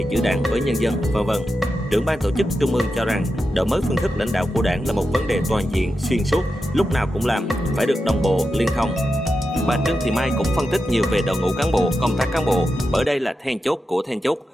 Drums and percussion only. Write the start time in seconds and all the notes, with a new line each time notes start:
0.16 mid tom, shaker
0.31 shaker
0.44 kick, cross-stick, shaker
0.61 shaker
0.75 shaker
0.89 mid tom, shaker
1.03 kick, shaker
1.34 shaker
1.48 shaker
1.62 kick, cross-stick, mid tom, shaker
1.92 shaker
2.07 shaker
2.21 kick, shaker
2.35 mid tom
2.51 shaker
2.66 shaker
2.80 kick, cross-stick, shaker
2.96 shaker
3.09 mid tom, shaker
3.25 shaker
3.38 kick, shaker
3.69 shaker
3.83 mid tom, shaker
3.97 kick, cross-stick, shaker
4.27 shaker
4.42 shaker
4.56 kick, mid tom, shaker
4.86 shaker
5.01 shaker
5.15 kick, cross-stick, shaker
5.30 mid tom, shaker
5.45 shaker
5.60 shaker
5.74 kick, shaker
6.03 mid tom, shaker
6.19 shaker
6.32 kick, cross-stick, shaker
6.63 shaker
6.77 mid tom, shaker
6.91 kick, shaker
7.22 shaker
7.37 shaker
7.50 kick, cross-stick, mid tom, shaker
7.66 shaker
7.80 shaker
7.95 shaker
8.09 kick, closed hi-hat, mid tom, shaker
8.24 closed hi-hat
8.39 shaker
8.54 shaker
8.67 kick, cross-stick, closed hi-hat, shaker
8.82 closed hi-hat, mid tom
8.98 shaker
9.13 shaker
9.27 kick, closed hi-hat, shaker
9.42 closed hi-hat
9.56 mid tom, shaker
9.72 closed hi-hat, shaker
9.85 kick, cross-stick, closed hi-hat, shaker
10.01 closed hi-hat, shaker
10.16 shaker
10.30 mid tom, shaker
10.44 kick, closed hi-hat, shaker
10.59 closed hi-hat
10.74 shaker
10.90 shaker
11.03 kick, cross-stick, closed hi-hat, mid tom, shaker
11.18 closed hi-hat
11.34 shaker
11.49 shaker
11.62 kick, closed hi-hat, shaker
11.77 closed hi-hat, mid tom
11.92 shaker
12.07 closed hi-hat, shaker
12.21 kick, cross-stick, closed hi-hat, shaker
12.36 closed hi-hat, shaker
12.51 mid tom, shaker
12.67 shaker
12.80 kick, closed hi-hat, shaker
12.95 closed hi-hat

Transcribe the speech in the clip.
giữa đảng với nhân dân, vân vân. Trưởng ban tổ chức Trung ương cho rằng đổi mới phương thức lãnh đạo của đảng là một vấn đề toàn diện, xuyên suốt, lúc nào cũng làm, phải được đồng bộ, liên thông. Bà Trương Thị Mai cũng phân tích nhiều về đội ngũ cán bộ, công tác cán bộ, bởi đây là then chốt của then chốt.